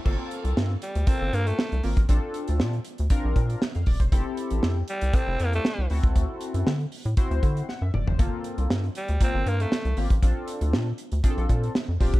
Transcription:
<<
  \new Staff \with { instrumentName = "Analog polysynth" } { \time 4/4 \key g \dorian \tempo 4 = 118 << { r1 | r2. r16 f''16 d''16 c''16~ | c''16 r2. r8. | r2. fis''16 e''16 d''16 c''16~ |
c''16 r2. r8. | r1 | } \\ { <bes c' f' a'>4~ <bes c' f' a'>16 r8. <bes c' f' a'>4 r8 <bes c' f' bes'>8 | <c' d' f' a'>4~ <c' d' f' a'>16 r8. <c' d' f' bes'>4 r4 | <c' e' g' a'>4~ <c' e' g' a'>16 r8. <c' e' g' a'>4 r8 <c' e' fis' a'>8~ | <c' e' fis' a'>4 r4 <c' e' fis' c''>4 r4 |
<bes c' f' a'>4~ <bes c' f' a'>16 r8. <bes c' f' bes'>4 r8 <bes c' f' g'>8 | <c' d' f' a'>4~ <c' d' f' a'>16 r8. <c' d' f' aes' a'>4 r8 <c' d' f' g'>8 | } >> }
  \new Staff \with { instrumentName = "Alto saxophone" } { \time 4/4 \key g \dorian r4. g8 c'8 bes16 a8. r8 | r1 | r4. g8 c'8 bes16 a8. r8 | r1 |
r4. g8 c'8 bes16 a8. r8 | r1 | }
  \new Staff \with { instrumentName = "Analog synth bass" } { \clef bass \time 4/4 \key g \dorian g,,16 r8 c,16 g,8 r16 d,16 r16 g,,16 g,8 r16 c,16 aes,,16 a,,16 | bes,,16 r8 d,16 bes,8 r16 d,16 r16 bes,,16 bes,8 r16 f,16 ees,,16 e,,16 | f,,16 r8 a,,16 f,8 r16 c,16 r16 f,,16 f,8 r16 c,16 d,16 cis,16 | d,16 r8 fis,16 d8 r16 a,16 r16 d,16 d8 r16 fis,16 f,,16 fis,,16 |
g,,16 r8 c,16 g,8 r16 d,16 r16 g,,16 g,8 r16 c,16 aes,,16 a,,16 | bes,,16 r8 d,16 bes,8 r16 d,16 r16 bes,,16 bes,8 r16 f,16 ees,,16 e,,16 | }
  \new DrumStaff \with { instrumentName = "Drums" } \drummode { \time 4/4 <cymc bd>8 hh16 hh16 sn8 hh16 hh16 <hh bd>8 hh16 hh16 sn16 hh16 hho16 <hh bd>16 | <hh bd>8 hh16 hh16 sn16 hh16 hh16 hh16 <hh bd>8 <hh bd>16 hh16 sn16 hh16 <hho bd>16 <hh bd>16 | <hh bd>8 hh16 hh16 sn8 hh16 hh16 <hh bd>8 hh16 hh16 sn8 hho16 <hh bd>16 | <hh bd>8 hh16 hh16 sn16 hh16 hho16 hh16 <hh bd>16 hh16 <hh bd>16 hh16 sn8 toml16 tomfh16 |
<hh bd>8 hh16 hh16 sn16 hh16 hh16 hh16 <hh bd>8 hh16 hh16 sn16 hh16 hho16 <hh bd>16 | <hh bd>8 hh16 hh16 sn8 hh16 hh16 <hh bd>16 hh16 <hh bd>16 hh16 sn8 <hho bd>16 <hh bd>16 | }
>>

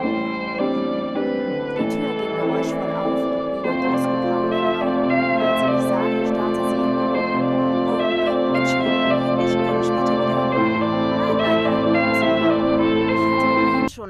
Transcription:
<<
  \new Staff \with { instrumentName = "Violin" } { \time 3/4 \key f \lydian \tempo 4 = 105 c''4 d''4 b'4 | a'4. d''4. | c''8 d''4 e''8 d''8 f''8 | e''8 d''8 a'8 d''4. |
c''8 d''4 e''8 d''8 f''8 | e''8 d''8 a'8 d''4. | c''8 d''4 e''8 d''8 f''8 | e''8 d''8 a'8 c''4. | }
  \new Staff \with { instrumentName = "Harmonium" } { \time 3/4 \key f \lydian << { r2. | r2. | <a c''>2.~ | <a c''>2.~ |
<a c''>2. | <a c''>2.~ | <a c''>2.~ | <a c''>2. | } \\ { r2. | r2. | f'2.~ | f'2.~ |
f'2. | f'2. | e'2.~ | e'2. | } >> }
  \new Staff \with { instrumentName = "Felt piano" } { \time 3/4 \key f \lydian a,,4 <c' d' g'>4 <c' d' g'>4 | a,,4 <c' e' a'>4 <c' e' a'>4 | \tuplet 3/2 { f,8 c8 c'8 f'8 a'8 f'8 c'8 c8 c'8 } | \tuplet 3/2 { f,8 c8 c'8 f'8 a'8 f'8 c'8 c8 c'8 } |
\tuplet 3/2 { f,8 c8 c'8 f'8 a'8 f'8 c'8 c8 c'8 } | \tuplet 3/2 { f,8 c8 c'8 f'8 a'8 f'8 c'8 c8 c'8 } | \tuplet 3/2 { a,8 e8 c'8 e'8 a'8 e'8 c'8 e8 c'8 } | \tuplet 3/2 { a,8 e8 c'8 e'8 a'8 e'8 c'8 e8 c'8 } | }
  \new Staff \with { instrumentName = "Cello" } { \clef bass \time 3/4 \key f \lydian g2 g8 d8 | e2~ e8 r8 | a2.~ | a2.~ |
a2. | a2. | a2.~ | a2. | }
  \new Staff \with { instrumentName = "Double bass" } { \clef bass \time 3/4 \key f \lydian r2. | r2. | f,,2.~ | f,,2.~ |
f,,2. | f,,2. | a,,2.~ | a,,2. | }
>>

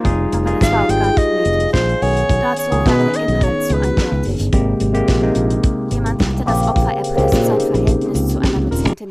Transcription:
<<
  \new Staff \with { instrumentName = "Soprano saxophone" } { \time 4/4 \key bes \dorian \tempo 4 = 107 r4 f''8 g''8 ees''4 c''8 cis''8~ | cis''8 cis''8 b'8 dis''8 cis''8 b'4 r8 | r1 | r1 | }
  \new Staff \with { instrumentName = "Tine electric piano" } { \time 4/4 \key bes \dorian <g ees' f' aes'>8 r16 <g ees' f' aes'>16 r16 <ees' f' g' aes'>4~ <ees' f' g' aes'>16 r4 <dis b cis' gis'>8~ | <dis b cis' gis'>8 r16 <dis b cis' gis'>16 r16 <dis b cis' dis'>4~ <dis b cis' dis'>16 r4. | <c aes bes g'>8 r16 <c aes bes g'>16 r16 <c aes bes ees'>4~ <c aes bes ees'>16 r4 <des bes c' g'>8~ | <des bes c' g'>8 r16 <des bes c' g'>16 r16 <c des bes c' ees'>4~ <c des bes c' ees'>16 r8 <des' g'>8 <f' bes'>16 <des' g'>16 | }
  \new Staff \with { instrumentName = "Fingered electric bass" } { \clef bass \time 4/4 \key bes \dorian f,,8 f,,8 aes,,8 aes,,8 r8 f,,8 bes,,8 b,,8 | b,,16 r8 cis,16 b,8 r16 b,,8 r16 cis,8 r16 cis,16 fis,,16 g,,16 | aes,,8 aes,,8 bes,,8 bes,,8 r8 aes,,8 c,8 bes,,8 | bes,,16 r8 des,16 bes,8 r16 bes,,8 r16 des,8 r16 des,16 ees,,16 e,,16 | }
  \new DrumStaff \with { instrumentName = "Drums" } \drummode { \time 4/4 <hh bd>8 hh16 hh16 <hh bd sn>8 hh16 hh16 <hh bd>8 hh16 hh16 <hh bd sn>16 hh16 hho16 hh16 | <hh bd>8 hh16 hh16 <hh bd sn>16 hh16 hh16 hh16 <hh bd>8 hh16 hh16 <hh bd sn>8 hho16 hh16 | <hh bd>8 hh16 hh16 <hh bd sn>8 hh16 hh16 <hh bd>8 hh16 hh16 <hh bd sn>8 hho16 hh16 | <hh bd>8 hh16 hh16 <hh bd sn>8 hh16 hh16 <hh bd>16 hh16 hh16 hh16 <hh bd sn>8 hho16 hh16 | }
>>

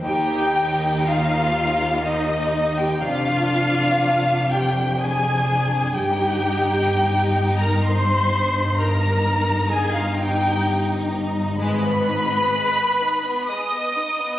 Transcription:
<<
  \new Staff \with { instrumentName = "Violin section" } { \time 3/4 \key ees \major \tempo 4 = 63 g''4 f''4 ees''8. g''16 | f''4. g''8 aes''4 | g''4.~ g''16 bes''16 c'''4 | bes''4 aes''16 f''16 g''4 r8 |
ces'''2 ees'''4 | }
  \new Staff \with { instrumentName = "Viola section" } { \time 3/4 \key ees \major g'4 f'4 ees'8. g'16 | f'4. g'8 aes'4 | g'4.~ g'16 bes'16 c''4 | bes'4 aes'16 f'16 g'4 r8 |
ces''2 ees''4 | }
  \new Staff \with { instrumentName = "Violin section" } { \time 3/4 \key ees \major ees'2 ees'4 | d'2 d'4 | ees'2. | ees'2. |
aes16 ces'16 ees'16 ces'16 aes16 ces'16 ees'16 ces'16 aes16 ces'16 ees'16 ces'16 | }
  \new Staff \with { instrumentName = "Cello section" } { \clef bass \time 3/4 \key ees \major ees,2. | f,2. | g,2.~ | g,2. |
aes,4 r2 | }
  \new Staff \with { instrumentName = "Double bass section" } { \clef bass \time 3/4 \key ees \major ees,2. | f,,2. | g,,2.~ | g,,2. |
aes,,4 r2 | }
>>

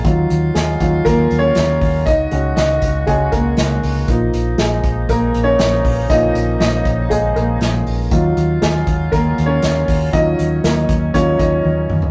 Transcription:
<<
  \new Staff \with { instrumentName = "Upright piano" } { \time 4/4 \key ees \minor \tempo 4 = 119 << { r4 <aes aes'>4 \tuplet 3/2 { <bes bes'>4 <des' des''>8~ } <des' des''>4 | <ees' ees''>4 <ees' ees''>4 aes'8 <bes bes'>4 r8 | r4 <aes aes'>4 \tuplet 3/2 { <bes bes'>4 <des' des''>8~ } <des' des''>4 | ees''4 <ees' ees''>4 <aes aes'>8 <bes bes'>4 r8 |
r4 <aes aes'>4 \tuplet 3/2 { <bes bes'>4 <des' des''>8~ } <des' des''>4 | <ees' ees''>4 <bes bes'>4 des''8 <ees' ees''>4 r8 | } \\ { <ges ees' f'>4. <ges ees' f'>8 r2 | r8 <aes des' ges'>4. <aes des' ges'>8 r4. | <bes ees' f'>8 r2. r8 | <bes ees' f'>4. r2 r8 |
<ges ees' f'>1 | <ges des' f'>2 <ges des' f'>8 r4. | } >> }
  \new Staff \with { instrumentName = "Woodwind section" } { \time 4/4 \key ees \minor <ges ees' f'>1 | <des aes ges'>1 | <f bes ees'>1~ | <f bes ees'>1 |
<ges ees' f'>1 | <ees ges des'>1 | }
  \new Staff \with { instrumentName = "Fingered electric bass" } { \clef bass \time 4/4 \key ees \minor ees,8 ees,8 ees,8 ees,8 ees,8 ees,8 ees,8 ees,8 | des,8 des,8 des,8 des,8 des,8 des,8 des,8 des,8 | bes,,8 bes,,8 bes,,8 bes,,8 bes,,8 bes,,8 bes,,8 bes,,8 | bes,,8 bes,,8 bes,,8 bes,,8 bes,,8 bes,,8 bes,,8 bes,,8 |
ees,8 ees,8 ees,8 ees,8 ees,8 ees,8 ees,8 ees,8 | ees,8 ees,8 ees,8 ees,8 ees,8 ees,8 ees,8 ees,8 | }
  \new DrumStaff \with { instrumentName = "Drums" } \drummode { \time 4/4 <hh bd>8 hh8 <hh sn>8 <hh bd>8 <hh bd>8 hh8 <hh sn>8 <hho bd>8 | <hh bd>8 hh8 <hh sn>8 <hh bd>8 <hh bd>8 <hh bd>8 <hh sn>8 hho8 | <hh bd>8 hh8 <hh sn>8 <hh bd>8 <hh bd>8 hh8 <hh sn>8 <hho bd>8 | <hh bd>8 hh8 <hh sn>8 <hh bd>8 <hh bd>8 hh8 <hh sn>8 hho8 |
<hh bd>8 hh8 <hh sn>8 <hh bd>8 <hh bd>8 hh8 <hh sn>8 <hho bd>8 | <hh bd>8 hh8 <hh sn>8 <hh bd>8 <hh bd>8 <hh bd>8 tommh8 toml16 tomfh16 | }
>>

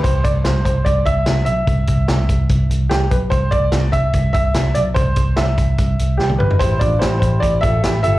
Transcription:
<<
  \new Staff \with { instrumentName = "Upright piano" } { \time 4/4 \key c \major \tempo 4 = 146 c''8 d''8 c''8 c''8 d''8 e''4 e''8~ | e''2~ e''8 r8 g'8 b'8 | c''8 d''4 e''4 e''4 d''8 | c''4 e''2 g'8 b'8 |
c''8 d''8 c''8 c''8 d''8 e''4 e''8 | }
  \new Staff \with { instrumentName = "Clean electric guitar" } { \time 4/4 \key c \major r1 | r1 | r1 | r1 |
<e' g'>8 <d' f'>8 <e' g'>4. <f' a'>8 <e' g'>8 <f' a'>8 | }
  \new Staff \with { instrumentName = "Picked electric bass" } { \clef bass \time 4/4 \key c \major c,8 c,8 c,8 c,8 c,8 c,8 c,8 b,,8 | c,8 c,8 c,8 c,8 c,8 c,8 c,8 b,,8 | c,8 c,8 c,8 c,8 c,8 c,8 c,8 b,,8 | c,8 c,8 c,8 c,8 c,8 c,8 c,8 g,,8 |
a,,8 a,,8 a,,8 a,,8 a,,8 a,,8 a,,8 g,,8 | }
  \new DrumStaff \with { instrumentName = "Drums" } \drummode { \time 4/4 <hh bd>8 <hh bd>8 <hh sn>8 <hh bd>8 <hh bd>8 <hh bd>8 <hh sn>8 hh8 | <hh bd>8 <hh bd>8 <hh sn>8 <hh bd>8 <hh bd>8 hh8 <hh sn>8 <hh bd>8 | <hh bd>8 <hh bd>8 <hh sn>8 <hh bd>8 <hh bd>8 <hh bd>8 <hh sn>8 hh8 | <hh bd>8 <hh bd>8 <hh sn>8 <hh bd>8 <hh bd>8 hh8 sn16 tommh16 toml16 tomfh16 |
<hh bd>8 <hh bd>8 <hh sn>8 <hh bd>8 <hh bd>8 <hh bd>8 <hh sn>8 hh8 | }
>>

